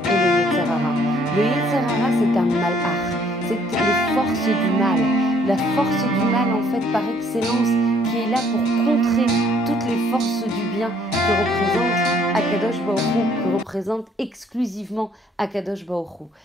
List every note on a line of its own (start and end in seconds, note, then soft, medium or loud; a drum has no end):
0.03 0.65 A#2 medium
0.03 2.51 D3 loud
0.03 0.65 F3 medium
0.03 0.65 A#3 loud
0.03 0.65 D4 medium
0.03 0.52 F4 loud
0.03 0.67 F4 loud
0.51 0.68 D4 loud
0.65 0.96 F3 medium
0.65 0.96 A#3 medium
0.65 1.15 A#3 loud
0.65 0.95 D4 medium
0.65 0.95 F4 medium
0.96 1.25 A#3 soft
0.96 1.26 D4 soft
0.96 1.27 F4 medium
1.14 1.28 C4 medium
1.26 1.88 F3 medium
1.26 1.88 A#3 medium
1.26 1.88 D4 medium
1.26 1.89 F4 medium
1.30 1.79 D4 loud
1.77 1.90 C4 medium
1.88 2.50 A#2 medium
1.88 2.49 F3 medium
1.88 2.50 A#3 medium
1.88 2.50 D4 medium
1.88 2.52 F4 loud
1.92 2.56 A#3 loud
2.49 3.75 F3 loud
2.49 2.81 F3 medium
2.49 2.81 A#3 medium
2.49 2.80 D4 medium
2.49 2.79 F4 medium
2.54 3.45 F4 medium
2.80 3.11 A#3 soft
2.80 3.11 D4 medium
2.80 3.11 F4 medium
3.11 3.42 F3 medium
3.11 3.43 A#3 medium
3.11 3.42 D4 medium
3.11 3.40 F4 medium
3.41 3.73 A#3 soft
3.41 3.73 D4 medium
3.41 3.73 F4 medium
3.72 4.34 F2 medium
3.72 4.35 C3 medium
3.72 4.33 F3 medium
3.72 5.61 A3 loud
3.72 4.34 A3 medium
3.72 4.35 C4 loud
3.72 4.35 F4 medium
3.76 4.09 F4 loud
4.08 4.37 D#4 loud
4.35 4.95 F3 medium
4.35 4.96 A3 medium
4.35 4.96 C4 medium
4.35 4.97 F4 medium
4.39 4.70 D4 loud
4.69 5.62 C4 loud
4.96 5.58 F3 medium
4.96 5.58 A3 medium
4.96 5.57 C4 medium
4.96 5.59 F4 medium
5.58 6.19 C3 medium
5.58 6.18 D#3 medium
5.58 7.13 G3 loud
5.58 6.19 C4 medium
5.58 5.92 D#4 loud
5.58 6.20 G4 medium
5.90 6.21 D4 medium
6.19 6.80 D#3 medium
6.19 6.28 C4 medium
6.19 6.80 C4 medium
6.19 6.81 D#4 medium
6.19 6.82 G4 medium
6.27 6.36 D4 medium
6.34 6.84 C4 medium
6.81 7.42 D#3 medium
6.81 7.42 C4 medium
6.81 7.43 D#4 medium
6.81 7.28 D#4 loud
6.81 7.43 G4 medium
7.42 8.04 A#2 loud
7.42 8.04 F3 loud
7.42 8.04 A#3 medium
7.42 8.06 A#3 loud
7.42 8.05 D4 medium
7.42 8.06 F4 loud
7.42 tambourine medium
8.04 8.35 F3 medium
8.04 8.39 A3 loud
8.04 8.35 D4 medium
8.04 8.34 F4 medium
8.35 9.89 A#3 loud
8.35 8.65 A#3 medium
8.35 8.65 D4 medium
8.35 8.66 F4 medium
8.35 tambourine medium
8.65 9.28 F3 medium
8.65 9.28 A#3 medium
8.65 9.28 D4 medium
8.65 9.29 F4 medium
8.65 tambourine soft
9.28 9.89 A#2 loud
9.28 9.88 F3 medium
9.28 9.88 A#3 loud
9.28 9.89 D4 loud
9.28 9.90 F4 loud
9.28 tambourine medium
9.88 10.48 F3 medium
9.88 10.51 A#3 medium
9.88 10.47 A#3 loud
9.88 10.49 D4 medium
9.88 10.50 F4 medium
10.20 tambourine medium
10.49 11.11 F3 medium
10.49 10.83 A3 loud
10.49 11.12 D4 medium
10.49 11.12 F4 medium
10.49 tambourine soft
10.82 11.15 G3 loud
11.12 11.73 F2 medium
11.12 11.74 C3 medium
11.12 11.72 F3 medium
11.12 12.97 F3 loud
11.12 11.73 A3 medium
11.12 11.74 C4 loud
11.12 11.74 F4 medium
11.12 11.47 F4 loud
11.12 tambourine medium
11.46 11.76 G4 loud
11.73 12.04 F3 medium
11.73 12.05 A3 medium
11.73 12.03 C4 medium
11.73 12.36 F4 loud
11.73 12.03 F4 medium
12.04 12.34 F3 soft
12.04 12.35 A3 soft
12.04 12.35 C4 medium
12.04 12.35 F4 medium
12.04 tambourine medium
12.36 12.96 F3 medium
12.36 12.97 A3 medium
12.36 12.96 C4 medium
12.36 12.60 D4 loud
12.36 12.98 F4 medium
12.36 tambourine soft
12.60 12.69 D4 medium
12.67 13.00 C4 medium
12.96 13.58 C3 medium
12.96 13.57 D#3 medium
12.96 13.61 A3 loud
12.96 13.31 A#3 loud
12.96 13.58 C4 medium
12.96 13.59 D#4 medium
12.96 13.59 G4 medium
12.96 tambourine loud
13.30 13.37 C4 medium
13.36 13.45 D4 medium
13.43 13.59 C4 medium
13.59 13.63 D#3 medium
13.59 13.63 G3 medium
13.59 13.63 C4 medium
13.59 13.63 D#4 medium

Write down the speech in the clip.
le Yetzerara. Le Yetzerara, c'est un malach, c'est les forces du mal. La force du mal, en fait, par excellence, qui est là pour contrer toutes les forces du bien que représente Akadosh Baoru, que représente exclusivement Akadosh Baoru.